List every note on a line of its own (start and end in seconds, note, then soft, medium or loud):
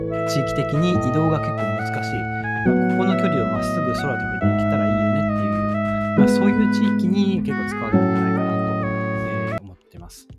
0.00 0.90 A2 soft
0.00 0.90 E3 soft
0.00 0.91 A3 soft
0.11 0.70 E5 medium
0.74 1.59 D#5 medium
0.94 4.38 A2 medium
1.57 1.80 E5 medium
1.79 2.43 F#5 medium
2.43 2.68 G#5 medium
2.65 4.37 F#3 soft
2.65 4.37 B3 soft
2.65 3.12 F#5 medium
3.10 3.57 E5 medium
3.55 4.00 D#5 medium
3.98 4.40 F#5 medium
4.41 7.89 G#2 soft
4.41 5.31 E5 medium
5.29 5.75 D#5 medium
5.74 6.19 E5 medium
6.17 7.89 G#3 soft
6.17 7.90 B3 soft
6.17 7.05 B4 medium
7.49 7.73 F#4 medium
7.72 7.94 G#4 soft
7.92 9.58 A2 soft
7.92 9.58 F#3 soft
7.92 9.58 C#4 soft
7.92 8.39 A4 medium
8.37 8.85 D#5 medium
8.83 9.54 C#5 soft
9.52 9.58 E5 medium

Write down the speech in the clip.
地域的に移動が結構難しい。まあ、ここの距離をまっすぐ空飛べていけたらいいよねっていう、まあ、そういう地域に結構使われるんじゃないかなと、えー、思ってます。